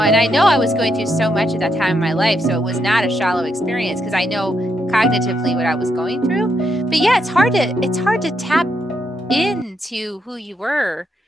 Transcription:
<<
  \new Staff \with { instrumentName = "Felt piano" } { \time 3/4 \key b \mixolydian \tempo 4 = 77 << { e''8 r2 r8 | dis''8 r2 r8 | fis''4 r2 | r2. | } \\ { \tuplet 3/2 { r8 fis'8 cis''8 fis'8 e'8 fis'8 cis''8 fis'8 cis''8 } | \tuplet 3/2 { r8 fis'8 cis''8 fis'8 e'8 fis'8 cis''8 fis'8 cis''8 } | r8 dis''8 fis'8 fis8 dis''8 fis''8 | dis''8 fis'8 dis''8 fis'8 dis''8 fis''8 | } >> }
  \new Staff \with { instrumentName = "Felt piano" } { \time 3/4 \key b \mixolydian \tuplet 3/2 { a,8 cis'8 b8 cis'8 e8 cis'8 dis'8 e8 cis'8 } | \tuplet 3/2 { b,8 cis'8 b8 cis'8 fis8 cis'8 dis'8 fis8 cis'8 } | b,8 b4 b4 b8 | b,8 fis4 b4 b8 | }
>>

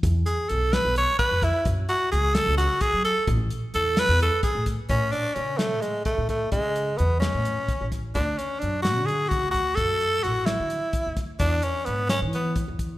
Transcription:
<<
  \new Staff \with { instrumentName = "Tenor saxophone" } { \time 7/8 \key a \major \tempo 4 = 129 r8 gis'8 a'8 b'8 cis''8 b'8 e'8 | r8 fis'8 gis'8 a'8 fis'8 gis'8 a'8 | r4 a'8 b'8 a'8 gis'8 r8 | cis'8 d'8 cis'8 a8 gis8 a8 a8 |
gis4 b8 cis'4. r8 | d'8 cis'8 d'8 fis'8 gis'8 fis'8 fis'8 | a'4 fis'8 e'4. r8 | d'8 cis'8 b8 cis'8 b8 r4 | }
  \new Staff \with { instrumentName = "Upright bass" } { \clef bass \time 7/8 \key a \major e,8 r8 b,,8. b,,8 r8 f,8 r16 | fis,8 r8 cis,8. cis,8 r8 fis8 r16 | a,,8 r8 e,8. e,8 r8 a,8 r16 | a,8 r8 cis8. a,4 a,8. |
cis4 e,8. a,8 r8 a,,8. | d,8 r8 fis,8. d4 d,8. | fis,4 a,,8. d8 r8 d,8. | e,8 r8 gis,8. e4 e,8. | }
  \new DrumStaff \with { instrumentName = "Drums" } \drummode { \time 7/8 <hh bd>8 <hh sn>8 hh8 <hh sn>8 hh8 <hh bd>8 <hh bd sn>8 | <hh bd>8 hh8 hh8 <hh sn>8 <hh sn>8 <hh bd>8 <hh sn>8 | <hh bd>8 hh8 <hh sn>8 <hh sn>8 hh8 <hh bd>8 <hh bd sn>8 | <hh bd>8 hh8 hh8 <hh sn>8 <hh sn>8 <hh bd>8 <hh bd>8 |
<hh bd>8 hh8 hh8 <hh sn>8 hh8 <hh bd>8 <hh bd sn>8 | <hh bd>8 hh8 hh8 <hh sn>8 hh8 <hh bd>8 <hh bd>8 | <hh bd>8 hh8 <hh sn>8 <hh sn>8 hh8 <hh bd>8 <hh bd sn>8 | <hh bd>8 hh8 hh8 <hh sn>8 hh8 <hh bd>8 <hh bd>8 | }
>>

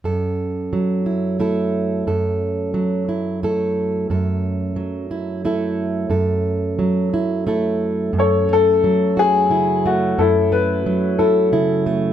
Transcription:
<<
  \new Staff \with { instrumentName = "Upright piano" } { \time 3/4 \key fis \minor \tempo 4 = 89 << { r2. | r2. | r2. | r2. |
cis''8 a'4 gis'4 fis'8 | a'8 b'4 a'4 r8 | } \\ { r2. | r2. | r2. | r2. |
a'4. r4. | e'4. r4. | } >> }
  \new Staff \with { instrumentName = "Steel-string acoustic guitar" } { \time 3/4 \key fis \minor << { a'4. e'8 <a e' a'>4 | a'4. e'8 <a e' a'>4 | a'4. e'8 <a e' a'>4 | a'4. e'8 <a e' a'>4~ |
<a e' a'>8 a4 fis'8 e'8 a8~ | a8 a4 e'8 e'8 a8 | } \\ { fis,4 fis2 | fis,4 fis2 | fis,4 fis2 | fis,4 fis2 |
fis,4 fis4 cis4 | fis,4 fis4 cis4 | } >> }
>>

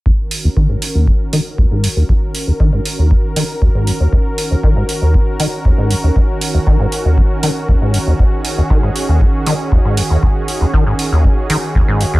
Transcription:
<<
  \new Staff \with { instrumentName = "Analog synth pad" } { \time 4/4 \key ees \minor \tempo 4 = 118 << { bes'1~ | bes'1~ | bes'1~ | bes'1 |
aes'1~ | aes'1 | } \\ { <ees des' ges'>1~ | <ees des' ges'>1~ | <ees des' ges'>1~ | <ees des' ges'>1~ |
<ees des' ges'>1~ | <ees des' ges'>1 | } >> }
  \new Staff \with { instrumentName = "Acid bass" } { \clef bass \time 4/4 \key ees \minor ees,16 r8 ees,16 ees16 aes,16 r16 ees,16 ges,16 r16 ees16 r16 ees,16 aes,16 ges,16 ees,16 | ees,16 r8 ees,16 ees16 aes,16 r16 ees,16 ges,16 r16 ees16 r16 ees,16 aes,16 ges,16 ees,16 | ees,16 r8 ees,16 ees16 aes,16 r16 ees,16 ges,16 r16 ees16 r16 ees,16 aes,16 ges,16 ees,16 | ees,16 r8 ees,16 ees16 aes,16 r16 ees,16 ges,16 r16 ees16 r16 ees,16 aes,16 ges,16 ees,16 |
ees,16 r8 ees,16 ees16 aes,16 r16 ees,16 ges,16 r16 ees16 r16 ees,16 aes,16 ges,16 ees,16 | ees,16 r8 ees,16 ees16 aes,16 r16 ees,16 ges,16 r16 ees16 r16 ees,16 aes,16 ges,16 ees,16 | }
  \new DrumStaff \with { instrumentName = "Drums" } \drummode { \time 4/4 bd8 hho8 bd8 hho8 bd8 hho8 bd8 hho8 | bd8 hho8 bd8 hho8 bd8 hho8 bd8 hho8 | bd8 hho8 bd8 hho8 bd8 hho8 bd8 hho8 | bd8 hho8 bd8 hho8 bd8 hho8 bd8 hho8 |
bd8 hho8 bd8 hho8 bd8 hho8 bd8 hho8 | bd8 hho8 bd8 hho8 bd8 hho8 bd8 hho8 | }
>>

